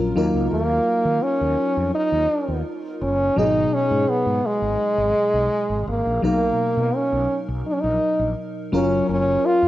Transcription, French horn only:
0, 0, Header, 1, 2, 480
1, 0, Start_track
1, 0, Tempo, 714286
1, 348, Time_signature, 4, 2, 24, 8
1, 6502, End_track
2, 0, Start_track
2, 0, Title_t, "French horn"
2, 0, Program_c, 0, 60
2, 108, Note_on_c, 0, 58, 79
2, 331, Note_off_c, 0, 58, 0
2, 346, Note_on_c, 0, 58, 92
2, 825, Note_on_c, 0, 61, 103
2, 835, Note_off_c, 0, 58, 0
2, 1304, Note_off_c, 0, 61, 0
2, 1308, Note_on_c, 0, 63, 110
2, 1761, Note_off_c, 0, 63, 0
2, 2032, Note_on_c, 0, 61, 94
2, 2273, Note_on_c, 0, 63, 108
2, 2283, Note_off_c, 0, 61, 0
2, 2513, Note_on_c, 0, 61, 97
2, 2523, Note_off_c, 0, 63, 0
2, 2754, Note_on_c, 0, 59, 101
2, 2764, Note_off_c, 0, 61, 0
2, 2997, Note_on_c, 0, 56, 106
2, 3007, Note_off_c, 0, 59, 0
2, 3953, Note_off_c, 0, 56, 0
2, 3955, Note_on_c, 0, 58, 83
2, 4175, Note_off_c, 0, 58, 0
2, 4198, Note_on_c, 0, 58, 91
2, 4674, Note_on_c, 0, 61, 93
2, 4684, Note_off_c, 0, 58, 0
2, 4970, Note_off_c, 0, 61, 0
2, 5152, Note_on_c, 0, 63, 89
2, 5194, Note_on_c, 0, 61, 73
2, 5204, Note_off_c, 0, 63, 0
2, 5246, Note_on_c, 0, 63, 91
2, 5256, Note_off_c, 0, 61, 0
2, 5630, Note_off_c, 0, 63, 0
2, 5875, Note_on_c, 0, 61, 85
2, 6095, Note_off_c, 0, 61, 0
2, 6112, Note_on_c, 0, 61, 96
2, 6355, Note_on_c, 0, 65, 105
2, 6365, Note_off_c, 0, 61, 0
2, 6502, Note_off_c, 0, 65, 0
2, 6502, End_track
0, 0, End_of_file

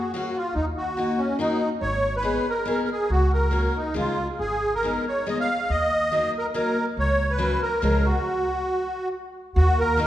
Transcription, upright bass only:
0, 0, Header, 1, 2, 480
1, 0, Start_track
1, 0, Key_signature, 6, "major"
1, 0, Tempo, 420757
1, 637, Time_signature, 3, 2, 24, 8
1, 3041, Tempo, 430108
1, 11293, End_track
2, 0, Start_track
2, 0, Title_t, "Upright bass"
2, 0, Program_c, 0, 32
2, 634, Note_on_c, 0, 39, 74
2, 1255, Note_off_c, 0, 39, 0
2, 2068, Note_on_c, 0, 32, 79
2, 2698, Note_off_c, 0, 32, 0
2, 3523, Note_on_c, 0, 37, 75
2, 4149, Note_off_c, 0, 37, 0
2, 4481, Note_on_c, 0, 37, 69
2, 4800, Note_off_c, 0, 37, 0
2, 4967, Note_on_c, 0, 32, 64
2, 5597, Note_off_c, 0, 32, 0
2, 6424, Note_on_c, 0, 39, 75
2, 7041, Note_off_c, 0, 39, 0
2, 7845, Note_on_c, 0, 37, 72
2, 8467, Note_off_c, 0, 37, 0
2, 8802, Note_on_c, 0, 37, 87
2, 9116, Note_off_c, 0, 37, 0
2, 10736, Note_on_c, 0, 39, 101
2, 11293, Note_off_c, 0, 39, 0
2, 11293, End_track
0, 0, End_of_file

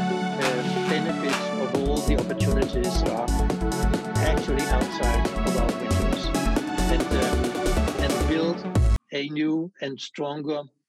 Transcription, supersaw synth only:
0, 0, Header, 1, 2, 480
1, 0, Start_track
1, 0, Time_signature, 4, 2, 24, 8
1, 0, Key_signature, 3, "major"
1, 0, Tempo, 437956
1, 9823, End_track
2, 0, Start_track
2, 0, Title_t, "Supersaw synth"
2, 0, Program_c, 0, 81
2, 0, Note_on_c, 0, 78, 103
2, 415, Note_off_c, 0, 78, 0
2, 474, Note_on_c, 0, 78, 89
2, 790, Note_off_c, 0, 78, 0
2, 834, Note_on_c, 0, 78, 91
2, 1150, Note_off_c, 0, 78, 0
2, 1194, Note_on_c, 0, 76, 94
2, 1405, Note_off_c, 0, 76, 0
2, 1434, Note_on_c, 0, 74, 91
2, 1855, Note_off_c, 0, 74, 0
2, 1915, Note_on_c, 0, 73, 76
2, 1915, Note_on_c, 0, 76, 97
2, 2336, Note_off_c, 0, 73, 0
2, 2336, Note_off_c, 0, 76, 0
2, 2394, Note_on_c, 0, 73, 74
2, 2394, Note_on_c, 0, 76, 91
2, 2710, Note_off_c, 0, 73, 0
2, 2710, Note_off_c, 0, 76, 0
2, 2754, Note_on_c, 0, 73, 78
2, 2754, Note_on_c, 0, 76, 98
2, 3070, Note_off_c, 0, 73, 0
2, 3070, Note_off_c, 0, 76, 0
2, 3115, Note_on_c, 0, 76, 74
2, 3115, Note_on_c, 0, 80, 92
2, 3325, Note_off_c, 0, 80, 0
2, 3326, Note_off_c, 0, 76, 0
2, 3355, Note_on_c, 0, 78, 76
2, 3355, Note_on_c, 0, 81, 92
2, 3776, Note_off_c, 0, 78, 0
2, 3776, Note_off_c, 0, 81, 0
2, 3835, Note_on_c, 0, 69, 79
2, 3835, Note_on_c, 0, 78, 100
2, 4256, Note_off_c, 0, 69, 0
2, 4256, Note_off_c, 0, 78, 0
2, 4314, Note_on_c, 0, 69, 77
2, 4314, Note_on_c, 0, 78, 93
2, 4630, Note_off_c, 0, 69, 0
2, 4630, Note_off_c, 0, 78, 0
2, 4675, Note_on_c, 0, 69, 75
2, 4675, Note_on_c, 0, 78, 95
2, 4991, Note_off_c, 0, 69, 0
2, 4991, Note_off_c, 0, 78, 0
2, 5034, Note_on_c, 0, 78, 77
2, 5034, Note_on_c, 0, 81, 91
2, 5245, Note_off_c, 0, 78, 0
2, 5245, Note_off_c, 0, 81, 0
2, 5274, Note_on_c, 0, 80, 79
2, 5274, Note_on_c, 0, 83, 96
2, 5695, Note_off_c, 0, 80, 0
2, 5695, Note_off_c, 0, 83, 0
2, 5753, Note_on_c, 0, 73, 77
2, 5754, Note_on_c, 0, 76, 104
2, 6175, Note_off_c, 0, 73, 0
2, 6175, Note_off_c, 0, 76, 0
2, 6233, Note_on_c, 0, 73, 72
2, 6234, Note_on_c, 0, 76, 91
2, 6550, Note_off_c, 0, 73, 0
2, 6550, Note_off_c, 0, 76, 0
2, 6594, Note_on_c, 0, 73, 76
2, 6594, Note_on_c, 0, 76, 97
2, 6910, Note_off_c, 0, 73, 0
2, 6910, Note_off_c, 0, 76, 0
2, 6954, Note_on_c, 0, 76, 77
2, 6954, Note_on_c, 0, 80, 93
2, 7165, Note_off_c, 0, 76, 0
2, 7165, Note_off_c, 0, 80, 0
2, 7193, Note_on_c, 0, 81, 95
2, 7194, Note_on_c, 0, 78, 75
2, 7615, Note_off_c, 0, 78, 0
2, 7615, Note_off_c, 0, 81, 0
2, 7674, Note_on_c, 0, 78, 97
2, 7675, Note_on_c, 0, 74, 81
2, 8096, Note_off_c, 0, 74, 0
2, 8096, Note_off_c, 0, 78, 0
2, 8154, Note_on_c, 0, 74, 77
2, 8155, Note_on_c, 0, 78, 90
2, 8470, Note_off_c, 0, 74, 0
2, 8471, Note_off_c, 0, 78, 0
2, 8515, Note_on_c, 0, 73, 79
2, 8515, Note_on_c, 0, 76, 101
2, 8831, Note_off_c, 0, 73, 0
2, 8831, Note_off_c, 0, 76, 0
2, 8875, Note_on_c, 0, 66, 81
2, 8875, Note_on_c, 0, 74, 93
2, 9085, Note_off_c, 0, 66, 0
2, 9085, Note_off_c, 0, 74, 0
2, 9594, Note_on_c, 0, 73, 79
2, 9594, Note_on_c, 0, 76, 98
2, 9823, Note_off_c, 0, 73, 0
2, 9823, Note_off_c, 0, 76, 0
2, 9823, End_track
0, 0, End_of_file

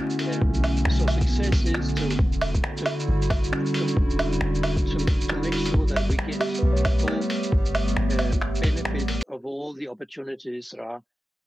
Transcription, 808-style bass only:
0, 0, Header, 1, 2, 480
1, 0, Start_track
1, 0, Tempo, 444444
1, 444, Time_signature, 4, 2, 24, 8
1, 9967, End_track
2, 0, Start_track
2, 0, Title_t, "808-style bass"
2, 0, Program_c, 0, 38
2, 451, Note_on_c, 0, 35, 100
2, 915, Note_off_c, 0, 35, 0
2, 927, Note_on_c, 0, 35, 92
2, 2123, Note_on_c, 0, 30, 87
2, 2139, Note_off_c, 0, 35, 0
2, 2348, Note_off_c, 0, 30, 0
2, 2363, Note_on_c, 0, 28, 104
2, 2831, Note_off_c, 0, 28, 0
2, 3325, Note_on_c, 0, 31, 95
2, 3793, Note_off_c, 0, 31, 0
2, 4282, Note_on_c, 0, 28, 104
2, 4751, Note_off_c, 0, 28, 0
2, 4762, Note_on_c, 0, 28, 89
2, 6191, Note_off_c, 0, 28, 0
2, 6199, Note_on_c, 0, 31, 104
2, 6669, Note_off_c, 0, 31, 0
2, 7151, Note_on_c, 0, 35, 98
2, 7626, Note_off_c, 0, 35, 0
2, 8124, Note_on_c, 0, 31, 103
2, 8592, Note_off_c, 0, 31, 0
2, 8604, Note_on_c, 0, 31, 91
2, 9327, Note_on_c, 0, 33, 92
2, 9344, Note_off_c, 0, 31, 0
2, 9967, Note_off_c, 0, 33, 0
2, 9967, End_track
0, 0, End_of_file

